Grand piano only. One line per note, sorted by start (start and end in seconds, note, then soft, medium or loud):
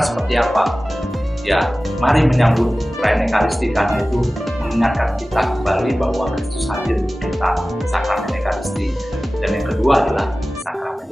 0.00 0.16 A#3 medium
0.00 0.16 D4 medium
0.00 0.16 F4 medium
0.00 0.16 C5 medium
0.18 0.29 A#3 medium
0.18 0.29 D4 medium
0.18 0.29 F4 medium
0.18 0.30 C5 loud
0.42 0.53 A#3 medium
0.42 0.53 D4 medium
0.42 0.53 F4 medium
0.42 0.53 C5 loud
0.66 0.77 A#3 loud
0.66 0.77 D4 medium
0.66 0.77 F4 medium
0.66 0.77 A#4 loud
0.89 1.47 F3 medium
0.89 1.47 D4 medium
0.89 1.47 E4 medium
0.89 1.48 C5 loud
1.50 1.66 F3 medium
1.50 1.66 D4 medium
1.50 1.66 E4 medium
1.50 1.66 C5 medium
1.84 2.06 F3 medium
1.84 2.06 D4 medium
1.84 2.06 E4 medium
1.84 2.06 C5 medium
2.08 2.20 F3 medium
2.08 2.20 D4 medium
2.08 2.20 E4 medium
2.08 2.20 C5 loud
2.45 3.37 F3 medium
2.45 3.38 D4 medium
2.45 3.38 E4 medium
2.45 3.38 C5 medium
3.40 3.56 F3 medium
3.40 3.56 D4 medium
3.40 3.56 E4 medium
3.40 3.57 C5 medium
3.75 3.97 F3 medium
3.75 3.97 D4 medium
3.75 3.97 E4 medium
3.75 3.97 C5 medium
3.99 4.10 F3 medium
3.99 4.10 D4 medium
3.99 4.10 E4 medium
3.99 4.10 C5 medium
4.36 4.69 F3 medium
4.36 4.70 D4 medium
4.36 4.70 E4 medium
4.36 4.70 C5 medium
5.31 5.47 A#3 medium
5.31 5.47 D4 medium
5.31 5.47 F4 medium
5.31 5.47 C5 medium
5.66 5.87 A#3 medium
5.66 5.87 D4 medium
5.66 5.87 F4 medium
5.66 5.88 C5 medium
5.89 6.01 A#3 medium
5.89 6.01 D4 medium
5.89 6.01 F4 medium
5.89 6.01 C5 loud
6.26 7.18 A#3 medium
6.26 7.19 D4 medium
6.26 7.19 F4 medium
6.26 7.19 C5 medium
7.22 7.37 A#3 medium
7.22 7.37 D4 medium
7.22 7.38 F4 medium
7.22 7.38 C5 medium
7.56 7.78 A#3 medium
7.56 7.78 D4 medium
7.56 7.78 F4 medium
7.56 7.78 C5 medium
7.80 7.91 A#3 medium
7.80 7.91 D4 medium
7.80 7.91 F4 medium
7.80 7.92 C5 loud
8.16 8.74 A#3 medium
8.16 8.74 D4 medium
8.16 8.75 F4 medium
8.16 8.75 C5 medium
9.12 9.28 F3 medium
9.12 9.28 D4 medium
9.12 9.28 E4 medium
9.12 9.28 C5 medium
9.47 9.68 F3 medium
9.47 9.68 D4 medium
9.47 9.68 E4 medium
9.47 9.69 C5 medium
9.70 9.82 F3 medium
9.70 9.82 D4 medium
9.70 9.82 E4 medium
9.70 9.82 C5 loud
10.07 10.62 F3 medium
10.07 10.62 D4 medium
10.07 10.62 E4 medium
10.07 10.62 C5 medium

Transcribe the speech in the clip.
seperti apa ya mari menyambut perayaan Ekaristi karena itu mengingatkan kita kembali bahwa Kristus hadir untuk kita sakramen Ekaristi Dan yang kedua adalah sakramen